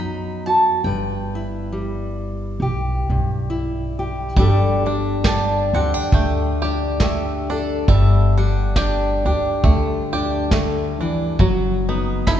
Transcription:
Already playing: F#2 F#3 B3 B4 B5
0.00 D#4
0.46 F#4 A5
0.84 G1 G2 B4 G5
1.35 E4
1.73 G3
2.60 B1 G4
3.09 B1 G2
3.50 E4
3.99 G4
4.37 G1 G2 G3 D4 G4 A4, kick
4.86 G3 D4
5.24 D4 G4 A5, kick, snare
5.73 D2 C4 G4 F#5
5.94 D4
6.12 D2 D3 A3 G5, kick
6.62 D4 G4
7.00 A3 G4 E5, kick, snare
7.50 D4 A4 D5
7.88 G1 G2 G3 E5, kick
8.38 G3 D4 F#5
8.76 D4 G4 G5, kick, snare
9.25 D2 D4 G4
9.64 D2 D3 A3, kick
10.13 D4 G4
10.51 D3 A3, kick, snare
11.00 E3 D4
11.39 F#1 F#3, kick
11.89 B3 D#4
12.27 D#4 E4 B5, kick, snare

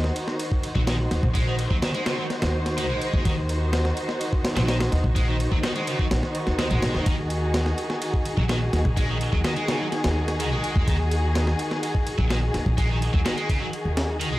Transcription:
Already playing: D#3 D#4 F#4 C5
0.04 snare
0.16 ride
0.28 snare
0.40 ride
0.52 kick
0.63 ride
0.75 A#1 F#3, kick
0.87 D#3, snare, ride
1.11 D#2, snare, ride
1.23 A#1, kick
1.35 G#3, kick, ride
1.47 D#3
1.59 ride
1.71 D#2 F#3, kick
1.82 D#3, snare, ride
1.95 G#3, ride
2.06 C#3, snare, ride
2.18 F#3
2.30 snare, ride
2.42 D#2, snare, ride
2.66 snare, ride
2.78 D#3, ride
2.90 A#1 G#3
3.02 ride
3.14 D#2, kick
3.25 D#2 D#3, kick, ride
3.49 ride
3.73 snare, ride
3.85 snare
3.97 ride
4.09 snare
4.21 ride
4.33 kick
4.45 snare, ride
4.56 A#1 F#3, snare, ride
4.68 D#3, snare, ride
4.80 snare, ride
4.92 D#2, snare, ride
5.04 A#1, kick
5.16 G#3, kick, ride
5.28 D#3
5.40 ride
5.52 D#2 F#3, kick
5.63 D#3, snare, ride
5.76 G#3, ride
5.87 C#3, ride
5.99 F#3, kick
6.11 A#1, snare, ride
6.23 snare
6.35 ride
6.47 D#2, snare
6.59 D#3, snare, ride
6.71 A#1 G#3, ride
6.82 A#1, snare, ride
6.95 D#2, snare
7.06 D#2 D#3 G#4, kick, ride
7.30 ride
7.54 snare, ride
7.66 snare
7.78 ride
7.90 snare
8.02 ride
8.14 kick
8.25 ride
8.37 A#1 F#3, kick
8.49 D#3, snare, ride
8.73 D#2, snare, ride
8.85 A#1, kick
8.97 G#3, kick, ride
9.09 D#3
9.21 ride
9.33 D#2 F#3, kick
9.44 D#3, snare, ride
9.56 G#3, ride
9.68 C#3, snare, ride
9.80 F#3
9.92 snare, ride
10.04 D#2, snare, ride
10.28 snare, ride
10.40 D#3, ride
10.52 A#1 G#3
10.64 ride
10.76 D#2, kick
10.87 D#2 D#3, kick, ride
11.11 ride
11.35 snare, ride
11.47 snare
11.59 ride
11.71 snare
11.83 ride
11.95 kick
12.07 ride
12.18 A#1 F#3, kick
12.30 D#3, snare, ride
12.54 D#2, snare, ride
12.66 A#1, kick
12.78 G#3, kick, ride
12.89 D#3
13.02 ride
13.13 D#2 F#3, kick
13.25 D#3, snare, ride
13.37 G#3, ride
13.49 C#3, kick, ride
13.60 F#3
13.73 ride
13.85 D#2
13.97 snare, ride
14.21 D#3, ride
14.32 A#1 G#3

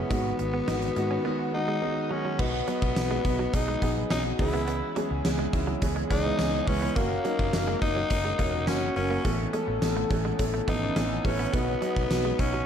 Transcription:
Already playing: C#3 G#3 B3 C#4 E4
0.10 G#1 D#3 G#3 B3 F#4, kick, closed hi-hat
0.39 G#1 D#3 G#3 B3 F#4, muted clean electric guitar stroke, closed hi-hat
0.54 B3
0.67 G#1 D#3 G#3 B3 D#4 F#4, snare, closed hi-hat
0.82 closed hi-hat
0.96 G#2 D#3 G#3 B3 F#4, muted clean electric guitar stroke, closed hi-hat
1.11 C#4
1.24 D#3 G#3 B3 F#4
1.39 muted clean electric guitar stroke
1.53 D#3 G#3 B3 D#4 F#4
1.68 G#3
1.82 D#3 G#3 B3 F#4, muted clean electric guitar stroke
2.10 D#3 F#3 G#3 B3 C#4 F#4
2.25 F#3
2.39 B1 B3 D#4 F#4, kick, crash
2.68 F#3 B3 D#4 F#4, closed hi-hat
2.82 B1, muted clean electric guitar stroke, kick
2.96 B1 B3 D#4 F#4, snare, closed hi-hat, tambourine
3.11 G#3
3.25 B1 B3 D#4 F#4, muted clean electric guitar stroke, kick, closed hi-hat
3.39 F#3
3.53 B1 B3 D#4 G#4, muted clean electric guitar stroke, kick, closed hi-hat
3.68 G#3
3.82 A#1 B3 D#4 G#4, kick, closed hi-hat
3.96 F#3 D#4 B4
4.10 B1 B3 C#4 D#4 F#4, snare, closed hi-hat, tambourine
4.39 C#2 D#3 G#3 B3 C#4 E4 G#4 B4, muted clean electric guitar stroke, kick, open hi-hat
4.45 E3
4.54 B3
4.68 B3, closed hi-hat
4.96 E3 F#3 G#3 B3 C#4 G#4, closed hi-hat
5.11 C#2, muted clean electric guitar stroke
5.24 C#2 E3 G#3 B3 C#4 G#4, snare, closed hi-hat, tambourine
5.39 G#3
5.53 C#2 E3 G#3 B3 C#4 E4, muted clean electric guitar stroke, kick, closed hi-hat
5.67 F#3
5.82 C#2 E3 G#3 B3 C#4 G#4, muted clean electric guitar stroke, kick, closed hi-hat
5.96 G#3
6.10 C#2 E3 G#3 B3 C#4 D#4 G#4, kick, closed hi-hat
6.25 G#3 E4 B4
6.39 C#2 E3 G#3 B3 C#4 G#4, snare, closed hi-hat, tambourine
6.67 C#2 E3 G#3 B3 C#4 E4 B4, muted clean electric guitar stroke, kick, open hi-hat
6.82 B3
6.96 F#1 A#3 C#4 F#4, kick, closed hi-hat
7.24 F#3 A#3 C#4 D#4, closed hi-hat
7.39 F#1, muted clean electric guitar stroke, kick
7.53 F#1 A#3 C#4 F#4, snare, closed hi-hat, tambourine
7.67 G#3
7.82 F#1 A#3 C#4 D#4 F#4, muted clean electric guitar stroke, kick, closed hi-hat
7.96 F#3
8.10 F#1 A#3 C#4 F#4, muted clean electric guitar stroke, kick, closed hi-hat
8.25 G#3
8.39 E1 A#3 C#4 F#4, kick, closed hi-hat
8.53 F#3 C#4 A#4
8.67 F#1 A#3 C#4 F#4, snare, closed hi-hat, tambourine
8.96 F#1 F#3 A#3 C#4 F#4 A#4, muted clean electric guitar stroke, open hi-hat
9.11 A#3
9.24 A1 E3 A3 B3 C#4 A4, kick, closed hi-hat
9.53 E3 G#3 A3 B3 C#4 A4, closed hi-hat
9.68 A1, muted clean electric guitar stroke
9.81 A1 E3 A3 B3 C#4 A4, snare, closed hi-hat, tambourine
9.96 A3
10.10 A1 E3 A3 B3 C#4 A4, muted clean electric guitar stroke, kick, closed hi-hat
10.25 G#3
10.39 A1 E3 A3 B3 C#4 A4, muted clean electric guitar stroke, kick, closed hi-hat
10.54 A3
10.67 G#1 E3 A3 B3 C#4 D#4 A4, kick, closed hi-hat
10.82 E3 C#4 B4
10.96 A1 E3 A3 B3 C#4 A4, snare, closed hi-hat, tambourine
11.24 A1 E3 A3 B3 C#4 A4 B4, muted clean electric guitar stroke, kick, open hi-hat
11.39 B3
11.53 B1 F#3 B3 D#4, kick, closed hi-hat
11.81 F#3 B3 D#4, closed hi-hat
11.96 B1, muted clean electric guitar stroke, kick
12.10 B1 F#3 B3 F#4, snare, closed hi-hat, tambourine
12.25 G#3
12.39 B1 F#3 B3 C#4 D#4, muted clean electric guitar stroke, kick, closed hi-hat
12.53 F#3

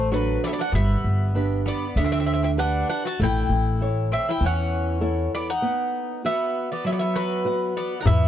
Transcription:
Already playing: A1 A3
0.12 F#3 D4 F#4 A4 B4
0.44 B3 C4 D5 E5
0.49 B3 D5
0.59 D4 F#5
0.72 G1 G3 B3 E5
1.04 G1
1.35 D4 G4 B4
1.66 B3 D5
1.96 D2 D3 B3 E5
2.04 C4 E5
2.12 C4 E5
2.20 C4 E5
2.26 C4 E5
2.33 C4 E5
2.43 C4 E5
2.57 D4 G4 B4 F#5
2.89 D4 F#5
3.05 F#4 A5
3.20 A1 A3 E4 G5
3.49 A1
3.81 E4 A4 C#5
4.12 C4 E5
4.29 E4 G5
4.41 E2 E3 C#4
4.46 F#5
5.01 E4 A4 C#5
5.35 B3 D5
5.50 D#4 F#5
5.62 B3
6.24 B3 F#4 B4 E5 F#5
6.72 B3 D5
6.84 F#3 B3 E5
6.92 B3 D5
6.99 B3 E5
7.16 F#3 B4
7.45 F#4 B4 F#5
7.77 B3 D5
8.01 D#4 F#5
8.05 E2 E3 B3 E5, darbuka dum

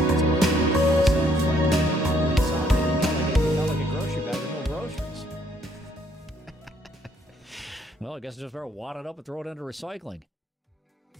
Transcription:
Already playing: D#3 F#3 B3 C#4 D#4 F#4 B4 C#5
0.09 D#2, closed hi-hat
0.42 D#2, snare, closed hi-hat, tambourine
0.74 D#2 C#5, open hi-hat
1.06 D#2 D#3 F#3 B3 C#4 F#4 A#5, kick, closed hi-hat
1.39 closed hi-hat
1.72 D#5, snare, closed hi-hat, tambourine
2.04 D#2 D#3 F#3 B3 C#4 F#4, closed hi-hat
2.37 D#2 B4, kick, closed hi-hat
2.53 D#3 F#3 B3 C#4 F#4
2.70 D#2 D#5, kick, closed hi-hat
3.02 D#2, snare, closed hi-hat, tambourine
3.35 G#1 D#3 G#3 B3 D#4 G#4 A#4, kick, open hi-hat
3.68 B4, closed hi-hat
4.01 closed hi-hat
4.33 C#5, snare, closed hi-hat, tambourine
4.65 G#1 D#3 G#3 A#3 B3 G#4, kick, closed hi-hat
4.98 G#1 D#5, kick, closed hi-hat
5.14 D#3 G#3 A#3 B3 G#4
5.31 G#1, closed hi-hat
5.63 G#1, snare, closed hi-hat, tambourine
5.96 G#1 D#5, open hi-hat
6.28 B1 B2 D#3 F#3 A#3 B3 F4 F#4 F#5, kick, closed hi-hat
6.36 F#4
6.61 E5, closed hi-hat
6.93 snare, closed hi-hat, tambourine
7.26 B1 D#3 F#3 A#3 B3 F#4 D#5, closed hi-hat
7.59 B1, kick, closed hi-hat
7.75 D#3 F#3 A#3 B3 F#4
7.91 B1, kick, closed hi-hat
8.24 B1 F#5, snare
8.41 high tom
8.57 B1 A#5, mid tom
8.73 floor tom

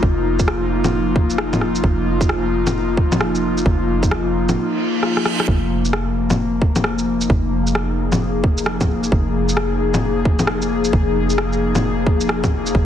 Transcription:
Already playing: F3 A#3 D#4 F4
0.03 F1, kick
0.39 kick, shaker
0.48 cross-stick
0.84 low bongo, shaker
1.16 kick
1.30 shaker
1.38 cross-stick
1.53 low bongo, shaker
1.61 cross-stick
1.75 shaker
1.84 F1, kick
2.21 kick, shaker
2.29 cross-stick
2.67 low bongo, shaker
2.97 kick
3.12 low bongo, shaker
3.21 cross-stick
3.35 shaker
3.58 shaker
3.66 F1, kick
4.03 kick, shaker
4.11 cross-stick
4.49 low bongo, shaker
4.57 reverse cymbal
5.03 cross-stick
5.17 cross-stick
5.25 cross-stick
5.40 cross-stick
5.48 F1 F3, kick
5.56 A#3
5.85 shaker
5.93 cross-stick
6.30 low bongo, shaker
6.62 kick
6.70 D#4
6.76 low bongo, shaker
6.84 cross-stick
6.99 shaker
7.21 shaker
7.30 F1, kick
7.42 G#4
7.67 shaker
7.75 cross-stick
8.12 low bongo, shaker
8.44 kick
8.58 shaker
8.66 cross-stick
8.81 kick, low bongo, shaker
9.03 shaker
9.12 F1, kick
9.49 shaker
9.57 cross-stick
9.94 low bongo, shaker
10.25 kick
10.39 low bongo, shaker
10.47 cross-stick
10.62 shaker
10.84 shaker
10.93 F1, kick
11.30 shaker
11.38 cross-stick
11.52 shaker
11.75 low bongo, shaker
12.06 kick
12.21 shaker
12.29 cross-stick
12.44 kick, low bongo, shaker
12.66 shaker
12.75 F1, kick

